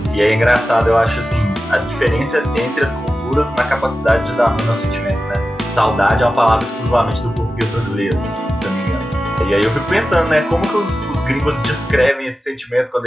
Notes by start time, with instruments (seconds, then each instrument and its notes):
0.04 picked electric bass D2, tine electric piano A3 D4 E4 F#4, tenor saxophone A3, analog synth pad F#4 E5 A5 D6, kick, closed hi-hat
0.29 tine electric piano A3 D4 E4 A4, closed hi-hat
0.43 picked electric bass D2, kick
0.56 tenor saxophone D4, snare, closed hi-hat
0.81 picked electric bass E2, kick, closed hi-hat
1.06 picked electric bass D2, tenor saxophone D4, kick, closed hi-hat
1.32 picked electric bass D2, kick, closed hi-hat
1.56 picked electric bass E2, tenor saxophone E4, snare, closed hi-hat
1.81 picked electric bass A1, tine electric piano A3 D4 E4 F#4, closed hi-hat
1.95 tenor saxophone C#4
2.06 picked electric bass D2, tine electric piano A3 D4 E4 F#4, tenor saxophone B3, analog synth pad C#6, kick, closed hi-hat
2.32 tine electric piano A3 D4 E4 F#4, closed hi-hat
2.45 picked electric bass D2, kick
2.57 tenor saxophone A3, snare, closed hi-hat
2.82 picked electric bass D2, kick, closed hi-hat
3.07 picked electric bass E2, tenor saxophone B3, kick, closed hi-hat
3.33 picked electric bass D2, tenor saxophone A3, kick, closed hi-hat
3.58 picked electric bass D2, snare, closed hi-hat
3.83 picked electric bass D2, tine electric piano A3 D4 E4 F#4, closed hi-hat
4.08 picked electric bass G1, tine electric piano A3 B3 D4 G4, tenor saxophone E4, analog synth pad B4 G5 D6, kick, closed hi-hat
4.33 tine electric piano A3 B3 D4 F#4, closed hi-hat
4.40 tine electric piano G4
4.47 picked electric bass G1, kick
4.59 tenor saxophone D4, snare, closed hi-hat
4.84 picked electric bass A1, kick, closed hi-hat
5.10 picked electric bass G1, tenor saxophone B3, kick, closed hi-hat
5.35 picked electric bass G1, kick, closed hi-hat
5.60 picked electric bass A1, tenor saxophone A3, snare, closed hi-hat
5.84 picked electric bass D2, tine electric piano A3 B3 D4 G4, closed hi-hat
6.10 picked electric bass G1, tine electric piano A3 B3 D4 F#4, tenor saxophone A3, analog synth pad E6, kick, closed hi-hat
6.35 tine electric piano A3 B3 D4 G4, closed hi-hat
6.48 picked electric bass G1, kick
6.61 snare, closed hi-hat
6.86 picked electric bass G1, kick, closed hi-hat
7.11 picked electric bass A1, kick, closed hi-hat
7.36 picked electric bass G1, kick, closed hi-hat
7.61 snare, closed hi-hat
7.73 picked electric bass G1
7.86 picked electric bass G2, tine electric piano A3 B3 D4 G4, closed hi-hat
8.11 picked electric bass A1, tine electric piano A3 B3 C#4 E4, tenor saxophone A3, analog synth pad E5 C#6, muted clean electric guitar stroke, kick, closed hi-hat
8.24 clean electric guitar E3 B3 C#4 A4
8.36 clean electric guitar E3 B3 C#4 A4, tine electric piano A3 B3 C#4 E4, closed hi-hat
8.49 picked electric bass A1, muted clean electric guitar stroke, kick
8.62 clean electric guitar E3 B3 C#4 A4, tenor saxophone C#4, snare, closed hi-hat
8.75 muted clean electric guitar stroke
8.87 picked electric bass B1, muted clean electric guitar stroke, kick, closed hi-hat
9.01 clean electric guitar E3 B3 C#4 A4
9.12 picked electric bass A1, tenor saxophone C#4, muted clean electric guitar stroke, kick, closed hi-hat
9.25 clean electric guitar E3 B3 C#4 A4
9.38 picked electric bass A1, clean electric guitar E3 B3 C#4 A4, kick, closed hi-hat
9.51 muted clean electric guitar stroke
9.63 picked electric bass B1, tenor saxophone E4, muted clean electric guitar stroke, snare, closed hi-hat
9.76 muted clean electric guitar stroke
9.88 picked electric bass E1, clean electric guitar E3 B3 C#4 A4, tine electric piano A3 B3 C#4 E4, closed hi-hat
10.00 clean electric guitar E3 B3 C#4 A4, tenor saxophone C#4
10.13 picked electric bass A1, tine electric piano A3 B3 C#4 E4, tenor saxophone E4, muted clean electric guitar stroke, kick, closed hi-hat
10.26 clean electric guitar E3 B3 C#4 A4
10.38 clean electric guitar E3 B3 C#4 A4, tine electric piano A3 B3 C#4 E4, closed hi-hat
10.51 picked electric bass A1, muted clean electric guitar stroke, kick
10.64 clean electric guitar E3 B3 C#4 A4, tenor saxophone E4, snare, closed hi-hat
10.77 muted clean electric guitar stroke
10.89 picked electric bass A1, muted clean electric guitar stroke, kick, closed hi-hat
11.02 clean electric guitar E3 B3 C#4 A4
11.14 picked electric bass B1, tenor saxophone E4, muted clean electric guitar stroke, kick, closed hi-hat
11.27 muted clean electric guitar stroke
11.40 picked electric bass A1, tenor saxophone C#4, kick, closed hi-hat
11.52 muted clean electric guitar stroke
11.65 picked electric bass A1, clean electric guitar E3 B3 C#4 A4, snare, closed hi-hat
11.77 muted clean electric guitar stroke
11.90 picked electric bass A1, tine electric piano F#3 A3 C#4 F#4, analog synth pad F#4 C#5, muted clean electric guitar stroke, kick, closed hi-hat
12.02 clean electric guitar A3 C#4 F#4 A4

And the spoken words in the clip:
E é engraçado, eu acho assim, a diferença entre as culturas na capacidade de dar nome aos sentimentos, né? Saudade é uma palavra exclusivamente do português brasileiro, se eu não me engano. E aí eu fico pensando, né, como que os, os gringos descrevem esse sentimento quando